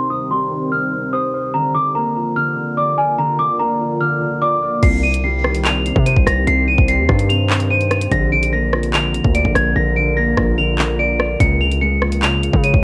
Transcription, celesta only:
0.10 D#6
0.31 C6
0.72 F6
1.13 D#6
1.54 A#5
1.75 D6
1.95 A#5
2.36 F6
2.77 D6
2.98 G#5
3.18 A#5
3.39 D6
3.60 A#5
4.01 F6
4.42 D6
4.83 C7
5.03 D#7
5.24 C7
5.65 F7
6.06 D#7
6.27 A#6
6.47 C7
6.68 D#7
6.88 C7
7.29 F7
7.70 D#7
8.12 A#6
8.32 D7
8.53 A#6
8.94 F7
9.35 D7
9.55 G#6
9.76 A#6
9.96 D7
10.17 A#6
10.58 F7
10.99 D7
11.40 C#7
11.61 F7
11.81 C#7
12.22 F7
12.64 D#7

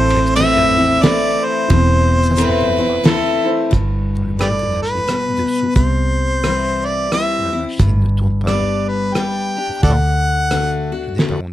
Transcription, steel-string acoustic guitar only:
Already playing: A2
0.35 E3 A3 C4 E4
0.77 C4 E4
1.02 E3 A3 C4 E4
1.70 E2
2.37 E3 A3 C4 E4
2.78 C4 E4
3.04 E3 A3 C4 E4
3.71 G2
4.39 A2
5.08 B2
5.76 C3
6.43 E3 G3 C4 E4
7.12 E3 G3 C4 E4
7.53 C4 E4
7.79 G2
8.47 G3 B3 D4 G4
9.15 G3 B3 D4 G4
9.57 D4 G4
9.83 D3
10.51 D3 A3 D4 F#4
10.92 D4 F#4
11.18 D3 A3 D4 F#4

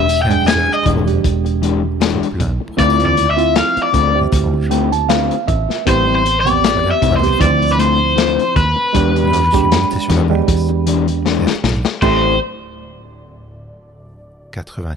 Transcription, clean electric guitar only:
0.08 muted clean electric guitar stroke
0.68 muted clean electric guitar stroke
0.85 E3 G#3 D4 G4
1.06 muted clean electric guitar stroke
1.24 muted clean electric guitar stroke
1.45 muted clean electric guitar stroke
1.62 E3 G#3 D4 G4
1.83 muted clean electric guitar stroke
2.01 E3 G#3 D4 G4
2.39 muted clean electric guitar stroke
2.60 muted clean electric guitar stroke
2.77 D3 A3 C4 F4
2.99 A3 C4 F4
3.17 muted clean electric guitar stroke
3.76 muted clean electric guitar stroke
3.93 D3 A3 C4 F4
4.14 muted clean electric guitar stroke
4.32 muted clean electric guitar stroke
4.53 muted clean electric guitar stroke
4.70 D3 A3 C4 F4
4.91 muted clean electric guitar stroke
5.09 D3 A3 C4 F4
5.48 muted clean electric guitar stroke
5.69 muted clean electric guitar stroke
5.86 A2 G3 C4 E4
6.07 G3 C4 E4
6.25 muted clean electric guitar stroke
6.84 muted clean electric guitar stroke
7.01 A2 G3 C4 E4
7.22 muted clean electric guitar stroke
7.40 muted clean electric guitar stroke
7.61 muted clean electric guitar stroke
7.77 D3 A3 C4 F4
8.00 muted clean electric guitar stroke
8.16 D3 A3 C4 F4
8.55 muted clean electric guitar stroke
8.76 muted clean electric guitar stroke
8.94 E3 G#3 D4 G4
9.14 G#3 D4 G4
9.32 muted clean electric guitar stroke
9.92 muted clean electric guitar stroke
10.09 E3 G#3 D4 G4
10.30 muted clean electric guitar stroke
10.47 muted clean electric guitar stroke
10.69 muted clean electric guitar stroke
10.86 E3 G#3 D4 G4
11.08 muted clean electric guitar stroke
11.25 E3 G#3 D4 G4
11.64 muted clean electric guitar stroke
11.86 muted clean electric guitar stroke
12.03 A3 E4 G4 C5

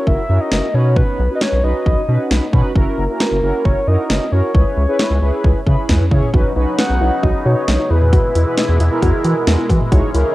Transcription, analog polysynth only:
Already playing: C#4 E4 F#4 A#4
0.29 C#4 E4 F#4 A#4
0.74 C#4 D#4 F#4 B4
1.30 C#4 D#4 F#4 B4
1.64 C#4 D#4 F#4 B4
2.08 C#4 D#4 F#4 B4
2.53 C#4 D#4 F#4 B4
2.76 C#4 E4 F#4 A#4
3.09 C#4 E4 F#4 A#4
3.43 C#4 E4 F#4 A#4
3.88 C#4 E4 F#4 A#4
4.32 C#4 E4 F#4 A#4
4.55 C#4 E4 G#4 B4
4.88 C#4 E4 G#4 B4
5.22 C#4 E4 G#4 B4
5.66 C#4 E4 G#4 B4
6.11 C#4 E4 G#4 C#5
6.34 C#4 D#4 F#4 B4
6.56 C#4 D#4 F#4 B4
7.01 C#4 D#4 F#4 B4
7.90 B3 E4 G#4 B4
8.46 B3 E4 G#4 B4
8.91 B3 E4 G#4 A#4
9.92 D#4 E4 G#4 C#5
10.14 D#4 E4 G#4 A#4

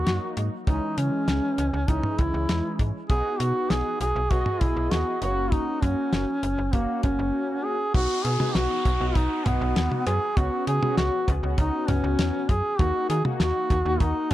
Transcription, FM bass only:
0.07 F#2
0.37 G#2
0.67 C#2
0.98 C#3
1.28 C#2
1.58 C#2
1.73 C#2
1.88 C#2
2.19 C#2
2.34 C#2
2.49 E2
2.79 G#2
3.10 B1
3.40 B2
3.70 B1
4.01 B1
4.16 B1
4.31 B1
4.61 B1
4.76 B1
4.91 D#2
5.22 F#1
5.82 F#2
6.13 F#1
6.43 F#1
6.58 F#1
6.73 F#1
7.04 F#1
7.19 F#1
7.94 B1
8.25 B2
8.55 B1
8.85 B1
9.01 B1
9.16 B1
9.46 B1
9.61 B1
9.76 D#2
10.07 F#2
10.37 C#2
10.67 C#3
10.98 C#2
11.28 C#2
11.43 C#2
11.58 C#2
11.89 C#2
12.04 C#2
12.19 E2
12.49 F#2
12.79 D#2
13.10 D#3
13.40 D#2
13.70 D#2
13.85 D#2
14.00 D#2

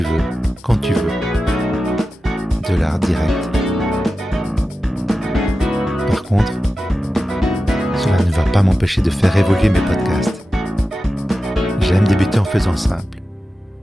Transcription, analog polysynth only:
0.83 E4 G#4
1.09 C#5
1.21 G#4 B4
1.34 E4 G#4
1.47 A3 C#4 D#4 F#4
3.28 A3 C#4 D#4 F#4
3.54 A3 C#4 D#4 G#4
3.61 A4
5.34 A3 C#4 D#4 G#4
5.60 B3 D#4 E4 F#4
7.41 B3 D#4 E4 F#4
7.68 B3 D#4 E4 G#4
9.23 E5 G#5
9.36 C#5 E5
9.62 C#5
9.75 A3 C#4 D#4 F#4
11.56 A3 C#4 D#4 F#4
11.81 A3 C#4 D#4 F#4

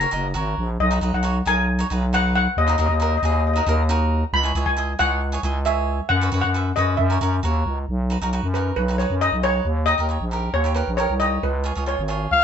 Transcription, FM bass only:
0.13 F#1
0.35 G#1
0.58 A#1
0.80 B1
1.01 B1
1.13 B1
1.46 B1
1.91 B1
2.57 D#2
2.79 D#2
2.89 D#2
3.23 D#2
3.67 D#2
4.33 C#2
4.55 C#2
4.66 C#2
5.00 C#2
5.43 C#2
6.10 F#2
6.32 F#2
6.44 F#2
6.77 F#2
6.99 F#2
7.21 F#2
7.43 D#2
7.66 C#2
7.89 B1
8.22 B1
8.43 F#2
8.77 B1
9.10 F#2
9.32 B1
9.65 D#2
9.99 D#2
10.21 A#1
10.54 D#2
10.88 A#1
11.10 C2
11.43 C#2
11.77 C#2
11.99 G#1
12.31 C#2

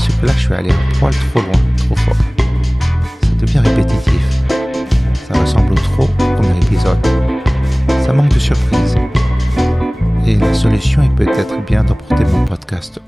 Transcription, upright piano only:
0.27 C4 E4 A4 C5
1.12 C4 E4 A4 C5
1.96 B3 D4 F#4 B4
2.80 B3 D4 F#4 B4
3.65 C4 E4 A4 C5
4.49 C4 E4 A4 C5
5.34 B3 D4 F#4 B4
6.19 B3 D4 F#4 B4
7.03 C4 E4 A4 C5
7.89 C4 E4 A4 C5
8.73 B3 D4 F#4 B4
9.58 B3 D4 F#4 B4
10.42 C4 E4 A4 C5
11.26 C4 E4 A4 C5
12.11 B3 D4 F#4 B4

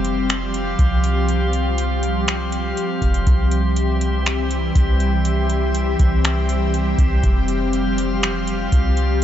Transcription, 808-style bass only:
Already playing: F1
0.79 C2
3.02 F1
3.27 C2
4.75 C2
6.00 C2
6.98 C2
7.24 F1
8.72 C2

